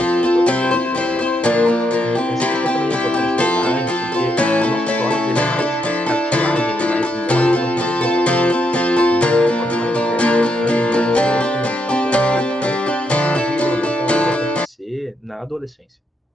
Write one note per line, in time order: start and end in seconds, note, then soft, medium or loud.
0.00 0.22 F3 medium
0.00 0.23 C4 medium
0.00 0.23 F4 medium
0.00 0.22 A4 medium
0.23 0.46 C4 soft
0.23 0.48 F4 soft
0.23 0.47 A4 soft
0.46 0.71 C3 medium
0.46 0.72 G3 medium
0.46 0.72 C4 medium
0.46 0.72 E4 medium
0.46 0.70 C5 medium
0.71 0.95 C4 soft
0.71 0.96 E4 soft
0.71 0.96 C5 medium
0.95 1.20 G3 medium
0.95 1.20 C4 medium
0.95 1.20 E4 medium
0.95 1.18 C5 medium
1.19 1.44 C4 soft
1.19 1.45 E4 soft
1.19 1.44 C5 medium
1.43 1.69 A#2 medium
1.43 1.69 D3 medium
1.43 1.68 F3 medium
1.43 1.67 A#3 medium
1.43 1.66 D4 loud
1.43 1.65 A#4 medium
1.66 1.90 F3 soft
1.66 1.90 A#3 medium
1.66 1.92 D4 medium
1.66 1.92 A#4 soft
1.91 2.16 F3 medium
1.91 2.17 A#3 medium
1.91 2.16 D4 medium
1.91 2.15 A#4 medium
2.15 2.40 C4 soft
2.15 2.41 E4 soft
2.15 2.41 G4 medium
2.40 2.65 C3 medium
2.40 2.66 G3 medium
2.40 2.66 C4 medium
2.40 2.66 E4 medium
2.40 2.65 G4 medium
2.66 2.90 C4 soft
2.66 2.92 E4 medium
2.66 2.91 G4 medium
2.90 3.15 G3 medium
2.90 3.16 C4 medium
2.90 3.15 E4 medium
2.90 3.13 G4 medium
3.14 3.38 C4 soft
3.14 3.40 E4 medium
3.14 3.39 G4 medium
3.38 3.63 F3 medium
3.38 3.63 C4 medium
3.38 3.63 F4 medium
3.38 3.62 A4 loud
3.63 3.87 C4 soft
3.63 3.88 F4 soft
3.63 3.88 A4 medium
3.87 4.12 F3 medium
3.87 4.13 C4 medium
3.87 4.13 F4 medium
3.87 4.11 A4 medium
4.12 4.38 C4 soft
4.12 4.38 F4 medium
4.12 4.37 A4 medium
4.37 4.61 A2 medium
4.37 4.61 E3 medium
4.37 4.62 A3 medium
4.37 4.62 C#4 medium
4.37 4.62 E4 medium
4.37 4.60 A4 medium
4.61 4.85 A3 soft
4.61 4.87 C#4 soft
4.61 4.86 E4 medium
4.61 4.86 A4 medium
4.86 5.10 A3 medium
4.86 5.11 C#4 medium
4.86 5.11 E4 medium
4.86 5.09 A4 medium
5.11 5.36 A3 soft
5.11 5.36 C#4 medium
5.11 5.35 E4 medium
5.11 5.34 A4 medium
5.35 5.59 D3 medium
5.35 5.59 F3 medium
5.35 5.60 D4 medium
5.35 5.59 E4 medium
5.35 5.58 A4 medium
5.59 5.84 D4 soft
5.59 5.83 E4 soft
5.59 5.83 A4 medium
5.83 6.07 F3 medium
5.83 6.08 D4 medium
5.83 6.07 E4 medium
5.83 6.05 A4 medium
6.06 6.31 D4 medium
6.06 6.32 E4 medium
6.06 6.31 A4 medium
6.32 6.56 D3 medium
6.32 6.56 F3 medium
6.32 6.56 D4 medium
6.32 6.56 E4 medium
6.32 6.55 A4 medium
6.56 6.79 D4 soft
6.56 6.80 E4 medium
6.56 6.80 A4 medium
6.79 7.04 F3 medium
6.79 7.04 D4 medium
6.79 7.04 E4 medium
6.79 7.01 A4 medium
7.03 7.29 D4 soft
7.03 7.29 E4 medium
7.03 7.28 A4 medium
7.29 7.53 C3 medium
7.29 7.53 F3 medium
7.29 7.53 C4 medium
7.29 7.54 F4 medium
7.29 7.52 A4 loud
7.53 7.77 C4 soft
7.53 7.78 F4 medium
7.53 7.77 A4 medium
7.77 8.01 F3 medium
7.77 8.02 C4 medium
7.77 8.02 F4 medium
7.77 8.00 A4 medium
8.01 8.25 C4 soft
8.01 8.26 F4 medium
8.01 8.25 A4 medium
8.26 8.50 C3 medium
8.26 8.50 F3 medium
8.26 8.50 C4 medium
8.26 8.51 F4 medium
8.26 8.49 A4 medium
8.50 8.73 C4 soft
8.50 8.74 F4 soft
8.50 8.74 A4 medium
8.73 8.98 F3 medium
8.73 8.98 C4 medium
8.73 8.97 F4 medium
8.73 8.95 A4 medium
8.96 9.22 C4 soft
8.96 9.22 F4 medium
8.96 9.22 A4 medium
9.21 9.46 A#2 medium
9.21 9.47 D3 medium
9.21 9.47 F3 medium
9.21 9.47 A#3 medium
9.21 9.46 D4 medium
9.21 9.45 A#4 medium
9.47 9.69 F3 soft
9.47 9.70 A#3 soft
9.47 9.71 D4 medium
9.47 9.71 A#4 medium
9.70 9.95 F3 medium
9.70 9.95 A#3 medium
9.70 9.94 D4 medium
9.70 9.93 A#4 medium
9.95 10.19 F3 soft
9.95 10.19 A#3 medium
9.95 10.20 D4 medium
9.95 10.19 A#4 medium
10.19 10.43 A#2 medium
10.19 10.44 D3 medium
10.19 10.44 F3 medium
10.19 10.44 A#3 loud
10.19 10.43 D4 medium
10.19 10.42 A#4 loud
10.43 10.66 F3 soft
10.43 10.67 A#3 soft
10.43 10.68 D4 medium
10.43 10.68 A#4 medium
10.67 10.92 F3 medium
10.67 10.93 A#3 medium
10.67 10.93 D4 medium
10.67 10.91 A#4 medium
10.92 11.16 F3 soft
10.92 11.16 A#3 medium
10.92 11.16 D4 medium
10.92 11.17 A#4 medium
11.15 11.40 C3 medium
11.15 11.41 G3 medium
11.15 11.41 C4 medium
11.15 11.41 D4 medium
11.15 11.39 G4 medium
11.40 11.64 C4 medium
11.40 11.64 D4 medium
11.40 11.65 G4 medium
11.64 11.89 G3 medium
11.64 11.89 C4 medium
11.64 11.89 D4 medium
11.64 11.88 G4 medium
11.89 12.12 C4 soft
11.89 12.13 D4 medium
11.89 12.13 G4 medium
12.12 12.37 C3 loud
12.12 12.38 G3 medium
12.12 12.38 C4 medium
12.12 12.37 D4 loud
12.12 12.36 G4 medium
12.37 12.62 C4 soft
12.37 12.62 D4 medium
12.37 12.62 G4 medium
12.62 12.86 G3 medium
12.62 12.87 C4 medium
12.62 12.87 D4 medium
12.62 12.85 G4 medium
12.86 13.11 C4 soft
12.86 13.10 D4 soft
12.86 13.11 G4 soft
13.10 13.35 D3 medium
13.10 13.35 F3 medium
13.10 13.35 D4 medium
13.10 13.35 E4 medium
13.10 13.34 A4 medium
13.35 13.58 D4 soft
13.35 13.60 E4 medium
13.35 13.59 A4 medium
13.58 13.83 F3 medium
13.58 13.84 D4 medium
13.58 13.83 E4 medium
13.58 13.82 A4 medium
13.83 14.08 D4 soft
13.83 14.08 E4 medium
13.83 14.08 A4 medium
14.08 14.32 D3 medium
14.08 14.33 F3 medium
14.08 14.33 D4 medium
14.08 14.33 E4 medium
14.08 14.31 A4 medium
14.32 14.56 D4 soft
14.32 14.57 E4 medium
14.32 14.56 A4 medium
14.56 14.66 F3 medium
14.56 14.66 D4 medium
14.56 14.66 E4 medium
14.56 14.66 A4 medium